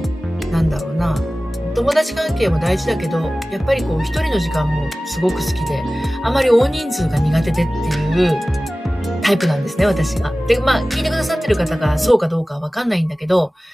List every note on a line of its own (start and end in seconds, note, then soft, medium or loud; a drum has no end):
0.00 0.39 F3 medium
0.00 0.39 A3 medium
0.00 0.43 C4 medium
0.00 0.40 D#4 medium
0.00 1.13 D#4 medium
0.00 0.41 F4 medium
0.00 0.43 C5 medium
0.00 kick medium
0.04 closed hi-hat soft
0.23 0.40 F2 loud
0.39 0.59 F1 loud
0.39 1.16 F3 medium
0.39 1.16 F#3 medium
0.39 1.00 A3 medium
0.39 1.01 D#4 medium
0.39 1.01 F4 medium
0.39 1.02 F#4 medium
0.39 1.16 A4 medium
0.39 finger snap loud
0.39 closed hi-hat medium
0.44 1.02 C5 loud
0.60 0.77 F1 medium
0.60 kick medium
0.79 1.75 C#5 medium
0.79 closed hi-hat medium
0.98 1.15 A1 medium
1.14 1.87 A#1 loud
1.14 3.76 G#3 medium
1.14 1.93 A#3 medium
1.14 3.76 A#3 medium
1.14 1.94 C#4 medium
1.14 3.76 C#4 medium
1.14 1.94 F4 medium
1.14 1.95 G#4 medium
1.14 kick loud
1.14 closed hi-hat medium
1.19 1.95 C#5 medium
1.54 closed hi-hat medium
1.73 2.29 D#5 medium
1.91 finger snap loud
1.91 closed hi-hat medium
2.11 2.18 C2 soft
2.27 2.63 C2 medium
2.27 2.67 A#3 medium
2.27 2.67 C#4 medium
2.27 2.68 F4 medium
2.27 2.68 G#4 medium
2.27 2.50 F5 medium
2.27 kick medium
2.27 closed hi-hat medium
2.31 2.69 C#5 medium
2.47 2.67 G#5 loud
2.47 kick medium
2.66 3.00 C#2 loud
2.66 3.94 G#5 loud
2.66 kick medium
2.66 closed hi-hat medium
2.83 3.75 A#3 medium
2.83 3.75 C#4 medium
2.83 3.76 F4 medium
2.83 3.77 G#4 medium
2.88 3.77 C5 medium
3.04 closed hi-hat medium
3.23 3.40 C#2 medium
3.42 finger snap loud
3.42 closed hi-hat medium
3.60 3.77 A#1 medium
3.60 kick medium
3.77 4.88 A#1 loud
3.77 7.13 D#3 medium
3.77 7.13 F#3 medium
3.77 4.98 A#3 medium
3.77 4.99 C#4 medium
3.77 7.13 C#4 medium
3.77 4.99 D#4 medium
3.77 5.00 F#4 medium
3.77 closed hi-hat medium
3.82 5.00 C#5 medium
3.99 6.38 A#5 loud
4.16 kick loud
4.16 closed hi-hat medium
4.54 closed hi-hat medium
4.91 finger snap loud
4.91 closed hi-hat medium
5.11 5.18 A#1 soft
5.27 5.69 A#1 medium
5.27 5.67 A#3 medium
5.27 5.67 C#4 medium
5.27 5.68 D#4 medium
5.27 5.69 F#4 medium
5.27 closed hi-hat medium
5.32 5.69 G#4 medium
5.48 kick loud
5.66 6.01 C2 medium
5.66 closed hi-hat medium
5.83 6.75 A#3 medium
5.83 6.76 C#4 medium
5.83 6.76 D#4 medium
5.83 6.77 F#4 medium
5.88 6.77 C#5 loud
6.04 kick medium
6.04 closed hi-hat medium
6.23 6.40 C#2 medium
6.42 6.63 F5 loud
6.42 finger snap loud
6.42 closed hi-hat medium
6.60 6.77 C#2 medium
6.60 7.19 F#5 loud
6.60 kick medium
6.60 cross-stick medium
6.79 closed hi-hat medium
6.98 7.15 A1 medium
7.15 7.94 A#1 loud
7.15 7.54 G#3 medium
7.15 9.76 G#3 medium
7.15 7.55 A#3 medium
7.15 9.76 A#3 medium
7.15 9.76 C#4 medium
7.15 7.55 C#4 medium
7.15 7.56 F4 medium
7.15 7.57 G#5 loud
7.15 kick loud
7.15 closed hi-hat medium
7.19 7.57 A#4 medium
7.54 8.11 A#5 loud
7.54 closed hi-hat medium
7.71 8.63 G#3 medium
7.71 8.63 A#3 medium
7.71 8.64 C#4 medium
7.71 8.64 F4 medium
7.76 7.81 G#4 medium
7.82 8.68 A#4 medium
7.92 8.26 G#1 medium
7.92 clap loud
7.92 closed hi-hat medium
8.12 8.69 G#5 loud
8.29 closed hi-hat soft
8.42 closed hi-hat soft
8.48 8.65 C#2 medium
8.48 kick loud
8.54 closed hi-hat medium
8.66 8.74 F2 medium
8.66 9.26 F5 loud
8.66 closed hi-hat medium
8.85 9.19 F2 medium
8.85 kick medium
9.02 9.78 G#3 medium
9.02 9.78 A#3 medium
9.02 9.79 C#4 medium
9.02 9.79 F4 medium
9.02 closed hi-hat medium
9.06 9.80 A#4 medium
9.24 9.80 C#5 loud
9.42 clap loud
9.42 closed hi-hat medium
9.77 10.88 A#1 loud
9.77 10.54 C3 medium
9.77 10.53 F3 medium
9.77 12.11 F3 medium
9.77 10.53 A3 medium
9.77 12.11 A3 medium
9.77 12.11 D#4 medium
9.77 10.54 D#4 medium
9.77 10.38 C#5 loud
9.77 kick medium
9.77 open hi-hat medium
9.81 10.55 A4 medium
10.16 kick loud
10.16 closed hi-hat medium
10.36 10.94 C5 loud
10.54 closed hi-hat medium
10.70 11.62 F3 medium
10.70 11.63 A3 medium
10.70 11.63 C4 medium
10.70 11.64 D#4 medium
10.75 10.80 B4 medium
10.81 11.68 C5 medium
10.91 11.26 C2 loud
10.91 12.11 D#5 loud
10.91 clap loud
10.91 closed hi-hat medium
11.29 closed hi-hat soft
11.41 closed hi-hat soft
11.48 11.65 A#1 medium
11.48 kick loud
11.54 closed hi-hat medium
11.66 closed hi-hat medium
11.85 12.11 C2 loud
11.85 kick medium
12.02 12.11 F3 medium
12.02 12.11 A3 medium
12.02 12.11 C4 medium
12.02 12.11 D#4 medium
12.02 closed hi-hat medium
12.06 12.11 A4 loud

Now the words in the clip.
う、なんだろうな、友達関係も大事だけど、やっぱりこう一人の時間もすごく好きで、あまり大人数が苦手でっていうタイプなんですね、私が。で、まあ、聞いてくださってる方がそうかどうかはわかんないんだけど、